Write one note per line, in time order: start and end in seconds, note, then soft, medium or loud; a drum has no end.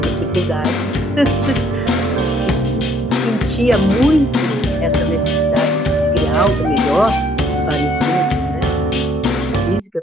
0.00 0.22 G1 loud
0.00 0.33 G2 medium
0.00 4.90 D3 medium
0.00 0.34 D3 medium
0.00 0.34 F3 medium
0.00 4.89 G3 medium
0.00 0.70 A#3 medium
0.00 0.34 A#3 medium
0.00 0.70 F4 medium
0.00 2.15 F4 medium
0.00 0.71 G4 medium
0.00 2.15 A4 medium
0.00 2.15 A#4 medium
0.00 0.71 D5 loud
0.00 kick loud
0.00 closed hi-hat loud
0.04 0.33 D4 loud
0.04 0.32 G4 loud
0.33 0.58 G1 loud
0.33 0.62 F3 soft
0.33 0.64 A#3 medium
0.33 0.65 D4 medium
0.33 0.64 G4 medium
0.33 closed hi-hat medium
0.63 0.88 G2 loud
0.63 0.95 F3 medium
0.63 0.95 A#3 medium
0.63 0.93 D4 medium
0.63 0.92 G4 medium
0.63 snare loud
0.63 closed hi-hat medium
0.93 1.19 G2 loud
0.93 1.23 F3 medium
0.93 1.24 A#3 medium
0.93 1.25 D4 medium
0.93 1.25 G4 medium
0.93 kick loud
0.93 closed hi-hat medium
1.24 1.50 G1 loud
1.24 1.56 G2 medium
1.24 1.56 D3 medium
1.24 1.56 F3 medium
1.24 2.13 A#3 loud
1.24 1.55 A#3 medium
1.24 1.54 D4 loud
1.24 2.17 F4 medium
1.24 2.15 G4 medium
1.24 1.52 G4 loud
1.24 1.57 D5 medium
1.24 kick loud
1.24 closed hi-hat loud
1.41 snare soft
1.54 1.81 G1 loud
1.54 1.83 F3 soft
1.54 1.85 A#3 soft
1.54 1.86 D4 medium
1.54 1.86 G4 medium
1.54 kick loud
1.54 closed hi-hat medium
1.71 1.86 A4 medium
1.71 1.86 D5 medium
1.84 2.11 F1 medium
1.84 2.16 F3 medium
1.84 2.17 A#3 medium
1.84 2.18 D4 medium
1.84 2.15 G4 medium
1.84 2.01 C5 medium
1.84 2.01 F5 medium
1.84 snare loud
1.84 closed hi-hat medium
2.01 2.31 A4 medium
2.01 2.31 D5 medium
2.14 2.42 C2 loud
2.14 4.91 C3 medium
2.14 3.14 A#3 medium
2.14 7.35 A#3 medium
2.14 4.91 C4 medium
2.14 3.15 D#4 medium
2.14 3.15 G4 medium
2.14 2.47 G4 medium
2.14 3.15 C5 loud
2.14 open hi-hat medium
2.18 2.48 A#3 medium
2.18 2.49 D#4 medium
2.48 2.73 C2 loud
2.48 2.79 C3 medium
2.48 2.79 G3 medium
2.48 2.80 A#3 medium
2.48 2.80 D#4 loud
2.48 2.78 G4 medium
2.48 kick loud
2.48 closed hi-hat loud
2.64 closed hi-hat soft
2.78 3.03 C2 medium
2.78 3.11 D#4 medium
2.78 3.10 G4 medium
2.78 closed hi-hat medium
2.84 3.09 A#3 medium
3.09 3.34 C3 medium
3.09 3.40 G3 medium
3.09 3.41 A#3 medium
3.09 3.39 D#4 medium
3.09 3.37 G4 medium
3.09 snare loud
3.09 closed hi-hat medium
3.38 3.66 C2 medium
3.38 3.70 A#3 medium
3.38 3.70 D#4 medium
3.38 3.70 G4 medium
3.38 kick loud
3.38 closed hi-hat medium
3.69 3.96 D2 medium
3.69 4.01 C3 medium
3.69 4.02 G3 medium
3.69 4.68 A#3 medium
3.69 4.02 A#3 medium
3.69 4.68 D#4 medium
3.69 4.02 D#4 loud
3.69 4.69 G4 medium
3.69 4.00 G4 loud
3.69 4.69 C5 medium
3.69 kick medium
3.74 closed hi-hat loud
3.89 snare soft
4.02 4.27 C2 loud
4.02 4.33 A#3 soft
4.02 kick medium
4.02 closed hi-hat loud
4.32 4.57 C3 medium
4.32 4.63 G3 medium
4.32 4.64 A#3 medium
4.32 4.63 D#4 medium
4.32 snare loud
4.32 closed hi-hat medium
4.36 4.61 G4 medium
4.49 closed hi-hat medium
4.63 4.88 C2 medium
4.63 4.95 A#3 medium
4.63 4.95 D#4 medium
4.63 4.94 G4 medium
4.63 6.19 D5 medium
4.63 kick loud
4.63 closed hi-hat medium
4.93 5.19 D#2 loud
4.93 5.25 D#3 medium
4.93 7.37 G3 medium
4.93 5.25 G3 medium
4.93 5.91 A#3 medium
4.93 5.26 A#3 medium
4.93 5.26 D4 medium
4.93 5.91 D#4 medium
4.93 7.37 F4 medium
4.93 7.37 G4 medium
4.93 5.92 G4 medium
4.93 5.92 D5 medium
4.93 kick loud
4.93 closed hi-hat loud
4.97 5.24 G4 medium
5.24 5.49 D#2 loud
5.24 5.57 D4 soft
5.24 5.56 G4 medium
5.24 closed hi-hat medium
5.30 5.58 A#3 soft
5.54 5.79 D#3 loud
5.54 5.87 G3 medium
5.54 snare loud
5.54 closed hi-hat medium
5.60 5.85 G4 medium
5.85 6.11 D#2 medium
5.85 6.18 D4 medium
5.85 6.17 G4 medium
5.85 kick loud
5.85 closed hi-hat medium
5.90 6.17 A#3 medium
6.15 6.41 D#2 medium
6.15 6.47 D#3 medium
6.15 6.48 G3 medium
6.15 7.14 A#3 medium
6.15 6.48 A#3 medium
6.15 7.14 D#4 medium
6.15 7.14 G4 medium
6.15 7.15 A#4 medium
6.15 6.66 D#5 loud
6.15 kick medium
6.15 closed hi-hat loud
6.19 6.47 G4 medium
6.32 snare soft
6.46 6.71 A#1 loud
6.46 6.79 D4 soft
6.46 6.78 G4 medium
6.46 kick medium
6.46 closed hi-hat medium
6.65 7.10 G5 loud
6.76 7.02 D2 medium
6.76 7.09 G3 medium
6.76 7.10 A#3 medium
6.76 snare loud
6.76 closed hi-hat medium
6.81 7.10 D4 medium
6.81 7.09 G4 medium
6.93 closed hi-hat medium
7.07 7.33 C2 loud
7.07 7.40 G4 medium
7.07 7.24 G5 medium
7.07 closed hi-hat medium
7.12 7.42 A#3 soft
7.12 7.41 D4 medium
7.37 7.64 D2 loud
7.37 7.71 D3 medium
7.37 8.36 C4 medium
7.37 9.52 C4 medium
7.37 8.37 F#4 medium
7.37 9.52 F#4 medium
7.37 8.37 A4 medium
7.37 8.38 D5 medium
7.37 9.20 F#5 loud
7.37 kick loud
7.37 closed hi-hat loud
7.41 7.71 A3 medium
7.41 7.72 C4 medium
7.41 7.70 F#4 medium
7.70 7.94 D2 loud
7.70 8.01 F#4 medium
7.70 closed hi-hat medium
7.74 8.01 A3 soft
7.74 8.02 C4 soft
8.00 8.25 D3 loud
8.00 8.32 D3 medium
8.00 8.32 A3 medium
8.00 8.33 C4 medium
8.00 snare loud
8.00 closed hi-hat medium
8.05 8.31 F#4 medium
8.30 8.56 D2 medium
8.30 8.62 C4 medium
8.30 8.63 F#4 medium
8.30 kick loud
8.30 closed hi-hat medium
8.35 8.62 A3 soft
8.61 8.87 D#2 loud
8.61 8.93 D3 medium
8.61 8.93 A3 medium
8.61 9.54 C4 medium
8.61 8.93 C4 medium
8.61 9.54 F#4 medium
8.61 8.91 F#4 loud
8.61 9.54 A4 medium
8.61 9.54 D5 loud
8.61 kick medium
8.61 closed hi-hat medium
8.92 9.17 D2 loud
8.92 9.24 C4 medium
8.92 9.23 F#4 medium
8.92 closed hi-hat medium
8.96 9.23 A3 medium
9.23 9.48 C2 medium
9.23 9.54 D3 medium
9.23 9.55 A3 medium
9.23 9.56 C4 medium
9.23 9.55 F#4 medium
9.23 snare loud
9.23 closed hi-hat medium
9.40 closed hi-hat medium
9.53 9.80 G1 loud
9.53 9.80 G3 medium
9.53 9.80 A#3 medium
9.53 9.80 D4 medium
9.53 9.80 F4 medium
9.53 9.80 G4 medium
9.53 9.80 A4 medium
9.53 9.80 A#4 medium
9.53 9.80 D5 loud
9.53 kick medium
9.53 closed hi-hat medium
9.57 9.80 F3 medium